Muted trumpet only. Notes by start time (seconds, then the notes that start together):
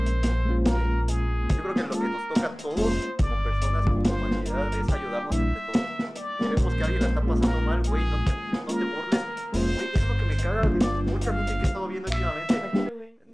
Already playing: C5
0.67 A#4
1.09 G#4
1.94 A#4
2.79 C5
3.21 D5
4.06 C5
4.47 A#4
4.89 G4
5.32 E5
6.17 D5
6.60 C5
7.44 A#4
7.87 G#4
8.72 A#4
9.56 C5
10.83 D5
11.25 F5
12.10 E5